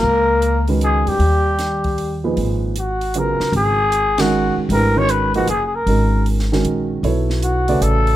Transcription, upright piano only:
X:1
M:3/4
L:1/8
Q:"Swing" 1/4=154
K:Dbdor
V:1 name="Upright piano"
z3 [E,A,DGc]3 | z4 z [B,,=F,EAc]- | [K:G#dor] [_B,,=F,_E_A_c]2 z2 [^C,^F,=B,^EG]2- | [C,F,B,EG] z2 [D,G,CFA]3 |
[=E,=A,=D=GB] [^D,^G,CF^A]2 [^E,^A,^D^GB] z2 | [D,G,CFA]3 [D,G,CFA]3 | [F,B,=E=Ac]3 [C,=A,FB=d]3 |]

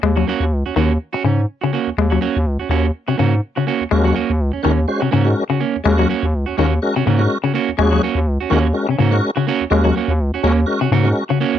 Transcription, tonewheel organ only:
X:1
M:4/4
L:1/16
Q:"Swing 16ths" 1/4=124
K:Ebm
V:1 name="Tonewheel organ"
z16 | z16 | [A,DGB]2 z4 [A,DGB] z [A,DG=c] z2 [A,DGB]2 z3 | [A,DGB]2 z4 [A,DGB] z [A,DGB] z2 [A,DGB]2 z3 |
[A,DGA]2 z4 [A,DGB] z [A,DGB] z2 [A,DGB]2 z3 | [A,DGB]2 z4 [A,DGB] z [A,DGB] z2 [A,DGB]2 z3 |]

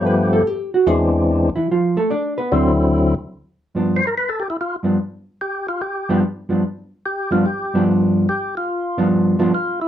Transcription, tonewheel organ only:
X:1
M:4/4
L:1/16
Q:"Swing" 1/4=146
K:Gmix
V:1 name="Tonewheel organ"
[G,,F,A,B,G]4 z4 [E,,E,^G,^B,D]6 z2 | z8 [D,,D,^F,CE]6 z2 | z6 c _B =B A G E F2 z2 | z4 G2 F2 G4 z4 |
z4 G2 F2 G4 z4 | G2 F6 z4 F2 E2 |]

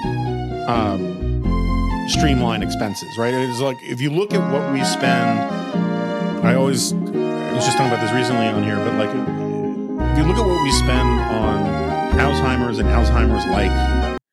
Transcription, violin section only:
X:1
M:6/8
L:1/8
Q:3/8=85
K:Fphr
V:1 name="Violin section"
a ^f =f ^d2 z | c'2 =a f g f | b4- b z | [K:Db] d2 g f2 e |
=d4 z2 | e2 a g2 f | e4 z2 | g _c' c' d' c' a |
=g f g b2 z | e2 a g2 e |]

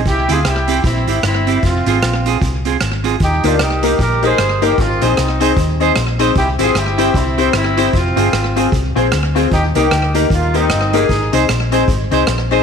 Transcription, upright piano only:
X:1
M:4/4
L:1/8
Q:"Swing" 1/4=152
K:Eb
V:1 name="Upright piano"
z8 | z8 | z [B,EGB] z [B,EGB] z [B,EGB] z [B,EGB] | z [CEAc] z [CEAc] z [CEAc] z [CEAc] |
z [C=EGc] z [CEGc] z [CEGc] z [CEGc] | z [CFAc] z [CFAc] z [CFAc] z [CFAc] | z [B,EGB] z [B,EGB] z [B,EGB] z [B,EGB] | z [CEAc] z [CEAc] z [CEAc] z [CEAc] |]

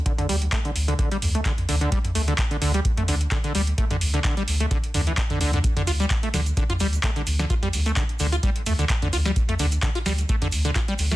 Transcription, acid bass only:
X:1
M:4/4
L:1/16
Q:"Swing 16ths" 1/4=129
K:Dm
V:1 name="Acid bass" clef=bass
D, D, G, z A, D, z D, D, G, z A, D, z D, D, | G, z A, D, z D, D, G, z A, D, z D, D, G, z | A, D, z D, D, G, z A, D, z D, E, D D, D, D, | z D, F G, z A, D, z D, F G, z A, D, z D, |
F G, z A, D, z D, F G, z A, D, z D, F G, | z A, D, z D, F G, z A, D, z D, F G, z A, |]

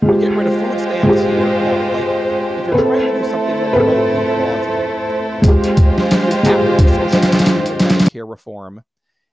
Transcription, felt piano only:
X:1
M:4/4
L:1/8
Q:"Swing 16ths" 1/4=89
K:Fm
V:1 name="Felt piano"
[A,FG]3 [A,FG]4- [A,FG] | [C=A=B]3 [CAB]4- [CAB] | [A,FG]3 [A,FG]4- [A,FG] |]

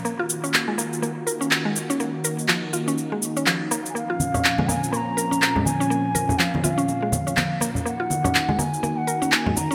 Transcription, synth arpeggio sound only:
X:1
M:4/4
L:1/16
Q:"Swing 16ths" 1/4=123
K:Ebdor
V:1 name="Synth arpeggio sound"
B, F z D z A, B, z B, z B D z A, z D | B, z B z F, z F D z A, z D F, z B, z | B, F z D z A, B, z B, z B D z A, z D | B, z B z F, z F D z A, z D F, z B, z |
B, F z D z A, B, z B, z B D z A, z D |]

